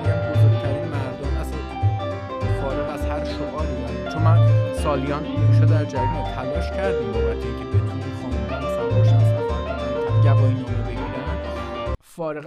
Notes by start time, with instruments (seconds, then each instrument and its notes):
0.03 steel-string acoustic guitar G2 D3 G3 B3 D4 G4, upright bass G2, clean electric guitar D5 F5
0.22 steel-string acoustic guitar G3 B3 D4 G4, clean electric guitar D5 F5, muted upright bass stroke
0.33 steel-string acoustic guitar G2 D3 G3 B3 D4 G4, upright bass A2, clean electric guitar F4 D5
0.52 steel-string acoustic guitar G3 B3 D4 G4, clean electric guitar F4 D5, muted upright bass stroke
0.63 upright bass B2, steel-string acoustic guitar G3 B3 D4 G4, clean electric guitar F4 D5
0.82 steel-string acoustic guitar G3 B3 D4 G4, clean electric guitar B4, muted upright bass stroke
0.93 steel-string acoustic guitar G2 D3 G3 B3 D4 G4, upright bass D3
1.11 steel-string acoustic guitar G3 B3 D4 G4, muted upright bass stroke
1.23 upright bass C2, steel-string acoustic guitar C3 G3 C4 E4 G4
1.40 steel-string acoustic guitar C4 E4 G4
1.52 steel-string acoustic guitar C3 G3 C4 E4 G4
1.70 steel-string acoustic guitar C4 E4 G4, clean electric guitar G5, muted upright bass stroke
1.81 upright bass G2, steel-string acoustic guitar G3 C4 E4 G4
1.99 steel-string acoustic guitar C4 E4 G4, clean electric guitar D5
2.10 steel-string acoustic guitar C3 G3 C4 E4 G4, clean electric guitar C#5
2.29 steel-string acoustic guitar C4 E4 G4, clean electric guitar C5, muted upright bass stroke
2.40 upright bass G1, steel-string acoustic guitar G2 D3 G3 B3 D4 G4, clean electric guitar G4
2.58 steel-string acoustic guitar G3 B3 D4 G4, clean electric guitar F4
2.70 steel-string acoustic guitar G2 D3 G3 B3 D4 G4, clean electric guitar D4
2.87 steel-string acoustic guitar G3 B3 D4 G4, clean electric guitar D4, muted upright bass stroke
2.99 upright bass D2, steel-string acoustic guitar G3 B3 D4 G4
3.17 steel-string acoustic guitar G3 B3 D4 G4
3.29 steel-string acoustic guitar G2 D3 G3 B3 D4 G4
3.47 steel-string acoustic guitar G3 B3 D4 G4
3.58 upright bass D2, steel-string acoustic guitar D3 F#3 C4 D4 A4
3.76 steel-string acoustic guitar C4 D4 A4
3.87 steel-string acoustic guitar D3 F#3 C4 D4 A4
4.05 steel-string acoustic guitar C4 D4 A4, clean electric guitar F5, muted upright bass stroke
4.17 upright bass A1, steel-string acoustic guitar F#3 C4 D4 A4
4.35 steel-string acoustic guitar C4 D4 A4, clean electric guitar D5
4.47 steel-string acoustic guitar D3 F#3 C4 D4 A4, clean electric guitar C5
4.65 steel-string acoustic guitar C4 D4 A4, clean electric guitar C5
4.77 upright bass D2, steel-string acoustic guitar D3 F#3 C4 D4 A4, clean electric guitar F4
4.95 steel-string acoustic guitar C4 D4 A4, clean electric guitar F4
5.06 steel-string acoustic guitar D3 F#3 C4 D4 A4, clean electric guitar D4
5.24 steel-string acoustic guitar C4 D4 A4, clean electric guitar D4, muted upright bass stroke
5.36 upright bass A1, steel-string acoustic guitar F#3 C4 D4 A4
5.54 steel-string acoustic guitar C4 D4 A4
5.67 steel-string acoustic guitar D3 F#3 C4 D4 A4
5.84 steel-string acoustic guitar C4 D4 A4
5.95 upright bass G1, steel-string acoustic guitar G2 D3 G3 B3 D4 G4, clean electric guitar A#5
6.13 steel-string acoustic guitar G3 B3 D4 G4, clean electric guitar G5
6.24 steel-string acoustic guitar G2 D3 G3 B3 D4 G4, clean electric guitar F5
6.42 steel-string acoustic guitar G3 B3 D4 G4, clean electric guitar D5, muted upright bass stroke
6.54 upright bass D2, steel-string acoustic guitar G3 B3 D4 G4, clean electric guitar F5
6.71 steel-string acoustic guitar G3 B3 D4 G4, clean electric guitar D5
6.83 steel-string acoustic guitar G2 D3 G3 B3 D4 G4, clean electric guitar A#4
7.01 steel-string acoustic guitar G3 B3 D4 G4, clean electric guitar G4, muted upright bass stroke
7.13 upright bass C2, steel-string acoustic guitar C3 G3 C4 E4 G4, clean electric guitar A#4
7.30 steel-string acoustic guitar C4 E4 G4, clean electric guitar G4
7.42 steel-string acoustic guitar C3 G3 C4 E4 G4
7.60 steel-string acoustic guitar C4 E4 G4
7.71 upright bass G2, steel-string acoustic guitar G3 C4 E4 G4
7.89 steel-string acoustic guitar C4 E4 G4
8.01 steel-string acoustic guitar C3 G3 C4 E4 G4
8.20 steel-string acoustic guitar C4 E4 G4, muted upright bass stroke
8.31 upright bass D2, steel-string acoustic guitar D3 F#3 C4 D4 A4
8.49 steel-string acoustic guitar C4 D4 A4, clean electric guitar F5
8.61 steel-string acoustic guitar D3 F#3 C4 D4 A4, clean electric guitar D5
8.78 steel-string acoustic guitar C4 D4 A4, clean electric guitar A#4, muted upright bass stroke
8.90 upright bass A1, steel-string acoustic guitar F#3 C4 D4 A4, clean electric guitar C5
9.07 steel-string acoustic guitar C4 D4 A4, clean electric guitar F5
9.19 steel-string acoustic guitar D3 F#3 C4 D4 A4, clean electric guitar D5
9.36 steel-string acoustic guitar C4 D4 A4, clean electric guitar A#4
9.48 upright bass D2, steel-string acoustic guitar D3 F#3 C4 D4 A4, clean electric guitar C5
9.66 steel-string acoustic guitar C4 D4 A4, clean electric guitar F5
9.77 steel-string acoustic guitar D3 F#3 C4 D4 A4, clean electric guitar D5
9.95 steel-string acoustic guitar C4 D4 A4, clean electric guitar A#4, muted upright bass stroke
10.07 upright bass A1, steel-string acoustic guitar F#3 C4 D4 A4, clean electric guitar C5
10.25 steel-string acoustic guitar C4 D4 A4, clean electric guitar C5
10.37 steel-string acoustic guitar D3 F#3 C4 D4 A4
10.55 steel-string acoustic guitar C4 D4 A4
10.67 upright bass G1, steel-string acoustic guitar G2 D3 G3 B3 D4 G4
10.85 steel-string acoustic guitar G3 B3 D4 G4
10.96 steel-string acoustic guitar G2 D3 G3 B3 D4 G4, clean electric guitar D4 B4
11.14 steel-string acoustic guitar G3 B3 D4 G4, clean electric guitar D4 B4
11.26 upright bass D2, steel-string acoustic guitar G3 B3 D4 G4, clean electric guitar D4 B4
11.44 steel-string acoustic guitar G3 B3 D4 G4, clean electric guitar F4 D5
11.55 steel-string acoustic guitar G2 D3 G3 B3 D4 G4, clean electric guitar F4 D5
11.74 steel-string acoustic guitar G3 B3 D4 G4, clean electric guitar F4 D5, muted upright bass stroke
11.86 upright bass C2, steel-string acoustic guitar C3 G3 C4 E4 G4, clean electric guitar C5